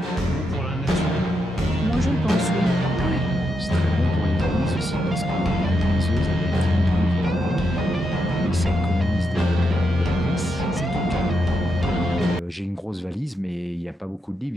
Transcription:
0.01 snare
0.17 kick, closed hi-hat
0.52 picked electric bass A#1, distorted electric guitar A#2
0.87 picked electric bass D#2, distorted electric guitar D#3, kick, snare, closed hi-hat
1.23 picked electric bass A#1, distorted electric guitar A#2
1.57 picked electric bass D#2, distorted electric guitar D#3, kick, closed hi-hat
1.93 kick, snare
2.28 picked electric bass A#1, distorted electric guitar A#2, lead electric guitar F5, snare, closed hi-hat
2.63 picked electric bass C2, distorted electric guitar C3, snare
2.81 lead electric guitar D#5, floor tom
2.98 picked electric bass C1, distorted electric guitar C2, kick, floor tom
3.34 picked electric bass C1, distorted electric guitar C2
3.68 picked electric bass D#1, distorted electric guitar D#2, snare, mid tom
3.87 mid tom
4.05 floor tom
4.39 lead electric guitar C5, kick, floor tom
4.58 floor tom
4.77 lead electric guitar A#4
4.93 floor tom
5.12 lead electric guitar F5
5.28 floor tom
5.45 picked electric bass C1, distorted electric guitar C2, kick, floor tom
5.64 lead electric guitar D#5, mid tom
5.81 kick, floor tom
6.16 picked electric bass D#1, distorted electric guitar D#2, kick
6.51 picked electric bass C1, distorted electric guitar C2, snare, mid tom
6.69 mid tom
6.87 picked electric bass F1, distorted electric guitar F2, kick, floor tom
7.23 lead electric guitar C5, floor tom
7.41 floor tom
7.58 picked electric bass D#1, distorted electric guitar D#2, kick
7.76 lead electric guitar D#5, floor tom
7.95 lead electric guitar D#5
8.12 floor tom
8.29 floor tom
8.47 mid tom
8.64 picked electric bass A#1, distorted electric guitar A#2, lead electric guitar F5, kick, floor tom
8.99 picked electric bass A#1, distorted electric guitar A#2, lead electric guitar D#5
9.34 picked electric bass C2, distorted electric guitar C3, lead electric guitar C5, snare, mid tom
9.53 mid tom
9.71 lead electric guitar A#4, floor tom
10.05 kick, floor tom
10.23 floor tom
10.59 floor tom
10.77 lead electric guitar F5
10.94 floor tom
11.12 picked electric bass A#1, distorted electric guitar A#2, kick, floor tom
11.29 lead electric guitar D#5, mid tom
11.47 kick, floor tom
11.82 picked electric bass C2, distorted electric guitar C3, lead electric guitar F5, kick, floor tom
12.18 picked electric bass A#1, distorted electric guitar A#2, lead electric guitar D#5, snare

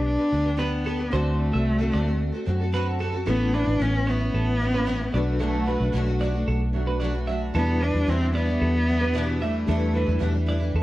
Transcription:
Already playing: fingered electric bass B1, steel-string acoustic guitar B3 D4 G4 B4, reed electric piano B3 G4 D5
0.05 cello D4
0.17 steel-string acoustic guitar D4 G4 B4
0.30 fingered electric bass D2, steel-string acoustic guitar B3 D4 G4 B4
0.43 steel-string acoustic guitar D4 G4 B4
0.57 steel-string acoustic guitar B3 D4 G4 B4, cello B3, clean electric guitar B4
0.84 steel-string acoustic guitar B3 D4 G4 B4, clean electric guitar A4
0.97 steel-string acoustic guitar D4 G4 B4
1.10 fingered electric bass D2, steel-string acoustic guitar D3 C4 F#4 A4, cello A3, reed electric piano C4 F#4, clean electric guitar C5
1.15 reed electric piano D5
1.51 fingered electric bass C2, steel-string acoustic guitar C4 F#4 A4, clean electric guitar E5
1.78 steel-string acoustic guitar D3 C4 F#4 A4
1.91 fingered electric bass D2, steel-string acoustic guitar D3 C4 F#4 A4, clean electric guitar D5
2.05 steel-string acoustic guitar C4 F#4 A4
2.32 steel-string acoustic guitar C4 F#4 A4
2.45 fingered electric bass F#2, steel-string acoustic guitar D3 C4 F#4 A4
2.60 steel-string acoustic guitar C4 F#4 A4
2.72 steel-string acoustic guitar D3 C4 F#4 A4, clean electric guitar B4
2.99 steel-string acoustic guitar D3 C4 F#4 A4, clean electric guitar A4
3.12 steel-string acoustic guitar C4 F#4 A4
3.25 fingered electric bass A1, steel-string acoustic guitar A2 E3 B3 C#4 E4, reed electric piano A3 C#4 E4, cello B3, clean electric guitar A4
3.30 reed electric piano B4
3.53 steel-string acoustic guitar E3 B3 C#4 E4, cello D4, clean electric guitar B4
3.66 fingered electric bass A1, steel-string acoustic guitar B3 C#4 E4
3.80 fingered electric bass A1, steel-string acoustic guitar A2 E3 B3 C#4 E4, cello C#4
3.93 steel-string acoustic guitar B3 C#4 E4
4.06 steel-string acoustic guitar E3 B3 C#4 E4, cello B3, clean electric guitar C#5
4.19 steel-string acoustic guitar B3 C#4 E4
4.34 fingered electric bass A1, clean electric guitar A4
4.59 steel-string acoustic guitar E3 B3 C#4 E4
4.72 steel-string acoustic guitar B3 C#4 E4, clean electric guitar B4
4.85 steel-string acoustic guitar A2 E3 B3 C#4 E4, clean electric guitar C#5
4.99 steel-string acoustic guitar B3 C#4 E4
5.12 fingered electric bass B1, steel-string acoustic guitar F#3 A3 D4 F#4, reed electric piano A3 D4 F#4, cello A3, clean electric guitar D5
5.16 reed electric piano B4
5.39 steel-string acoustic guitar B2 F#3 A3 D4 F#4, clean electric guitar A4
5.65 steel-string acoustic guitar F#3 A3 D4 F#4, clean electric guitar B4
5.79 fingered electric bass B1, steel-string acoustic guitar A3 D4 F#4
5.92 fingered electric bass B1, steel-string acoustic guitar B2 F#3 A3 D4 F#4
6.06 steel-string acoustic guitar A3 D4 F#4
6.19 steel-string acoustic guitar F#3 A3 D4 F#4, clean electric guitar D5
6.32 steel-string acoustic guitar A3 D4 F#4
6.48 fingered electric bass B1, clean electric guitar A4
6.73 steel-string acoustic guitar F#3 A3 D4 F#4
6.86 steel-string acoustic guitar A3 D4 F#4, clean electric guitar B4
7.00 steel-string acoustic guitar B2 F#3 A3 D4 F#4, clean electric guitar D5
7.13 steel-string acoustic guitar A3 D4 F#4
7.27 steel-string acoustic guitar F#3 A3 D4 F#4, clean electric guitar E5
7.52 steel-string acoustic guitar E2 B2 E3 G3 D4 E4, fingered electric bass E2, reed electric piano G3 D4 E4 B4, cello B3, clean electric guitar A4
7.80 steel-string acoustic guitar E3 G3 D4 E4, cello D4, clean electric guitar B4
7.93 fingered electric bass E2, steel-string acoustic guitar E3 G3 D4 E4
8.06 steel-string acoustic guitar E2 B2 E3 G3 D4 E4, fingered electric bass E2, cello C4
8.20 steel-string acoustic guitar E3 G3 D4 E4
8.33 steel-string acoustic guitar E3 G3 D4 E4, cello B3, clean electric guitar D5
8.46 steel-string acoustic guitar E3 G3 D4 E4
8.62 fingered electric bass E2, clean electric guitar A4
8.86 steel-string acoustic guitar E3 G3 D4 E4
9.00 steel-string acoustic guitar E3 G3 D4 E4, clean electric guitar B4
9.13 steel-string acoustic guitar E2 B2 E3 G3 D4 E4, clean electric guitar D5
9.40 steel-string acoustic guitar E3 G3 D4 E4, cello A3, clean electric guitar E5
9.66 steel-string acoustic guitar E2 B2 E3 G3 D4 E4, fingered electric bass E2, reed electric piano G3 D4 E4, clean electric guitar A4
9.70 reed electric piano A4
9.77 reed electric piano B4
9.93 steel-string acoustic guitar E3 G3 D4 E4, clean electric guitar B4
10.06 fingered electric bass E2, steel-string acoustic guitar E3 G3 D4 E4
10.19 steel-string acoustic guitar E2 B2 E3 G3 D4 E4, fingered electric bass E2
10.32 steel-string acoustic guitar E3 G3 D4 E4
10.46 steel-string acoustic guitar E3 G3 D4 E4, clean electric guitar D5
10.59 steel-string acoustic guitar E3 G3 D4 E4
10.74 fingered electric bass E2, clean electric guitar A4

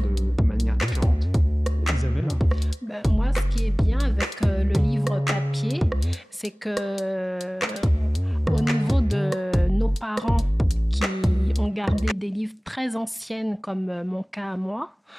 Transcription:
Already playing: 808-style bass B1
0.17 closed hi-hat
0.39 808-style bass B1, kick
0.60 closed hi-hat
0.81 808-style bass B2, cross-stick, clap, closed hi-hat
0.88 808-style bass B1, closed hi-hat
0.95 closed hi-hat
1.02 808-style bass D2, kick, closed hi-hat
1.24 808-style bass F#2
1.34 808-style bass D2, kick, closed hi-hat
1.66 cross-stick, closed hi-hat
1.87 clap, closed hi-hat
2.19 808-style bass D3
2.30 808-style bass D2, closed hi-hat
2.41 808-style bass D2, kick
2.51 cross-stick
2.62 closed hi-hat
2.73 closed hi-hat
3.05 808-style bass F#1, kick, closed hi-hat
3.36 cross-stick, clap, closed hi-hat
3.58 closed hi-hat
3.79 808-style bass A1, kick
4.00 closed hi-hat
4.11 808-style bass C#2
4.22 cross-stick, clap, open hi-hat
4.32 closed hi-hat
4.43 808-style bass C#2, kick, closed hi-hat
4.75 808-style bass C#3, kick, closed hi-hat
5.07 cross-stick, closed hi-hat
5.28 clap, closed hi-hat
5.71 closed hi-hat
5.81 808-style bass C#2, kick
5.92 cross-stick
6.02 808-style bass F2, closed hi-hat
6.13 closed hi-hat
6.45 closed hi-hat
6.77 cross-stick, closed hi-hat
6.98 closed hi-hat
7.41 closed hi-hat
7.62 cross-stick, clap, closed hi-hat
7.69 closed hi-hat
7.76 closed hi-hat
7.83 808-style bass D2, kick, closed hi-hat
8.15 808-style bass F#2, closed hi-hat
8.31 808-style bass D2
8.47 808-style bass D3, kick, cross-stick
8.58 closed hi-hat
8.68 clap
8.90 808-style bass D2, kick, closed hi-hat
9.11 808-style bass D3, closed hi-hat
9.32 cross-stick, closed hi-hat
9.54 808-style bass F#1, kick, closed hi-hat
9.96 closed hi-hat
10.17 cross-stick, closed hi-hat
10.28 808-style bass F#1, kick
10.39 closed hi-hat
10.49 808-style bass A1
10.60 808-style bass A1, kick
10.71 closed hi-hat
10.92 808-style bass C#2
11.02 cross-stick, clap, closed hi-hat
11.24 808-style bass C#2, kick, closed hi-hat
11.56 closed hi-hat
11.88 808-style bass C#2, kick, cross-stick
11.98 closed hi-hat

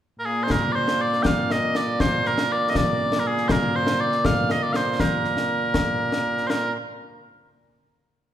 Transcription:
0.19 bagpipes A#2 A#3 A#4
0.25 bagpipes G#4
0.43 bagpipes C5
0.50 bagpipes A#4, concert bass drum, snare
0.72 bagpipes C5 D5
0.88 snare
1.01 bagpipes D5
1.13 snare
1.23 bagpipes F5 G5, concert bass drum, snare
1.50 bagpipes D#5, snare
1.75 bagpipes D5, snare
2.00 bagpipes C5, concert bass drum, snare
2.26 bagpipes A#4, snare
2.38 snare
2.52 bagpipes D5
2.70 bagpipes D#5
2.75 bagpipes D5, concert bass drum, snare
3.12 snare
3.19 bagpipes A#4
3.27 bagpipes G#4
3.37 snare
3.48 bagpipes A#4 C5, concert bass drum, snare
3.76 bagpipes C5
3.87 snare
4.01 bagpipes D5
4.12 snare
4.25 bagpipes F5, concert bass drum, snare
4.50 bagpipes D#5, snare
4.63 bagpipes D5
4.73 bagpipes C5 F5, snare
5.00 bagpipes A#4, concert bass drum, snare
5.24 snare
5.37 snare
5.74 concert bass drum, snare
6.12 snare
6.38 snare
6.47 bagpipes A#4 C5, snare

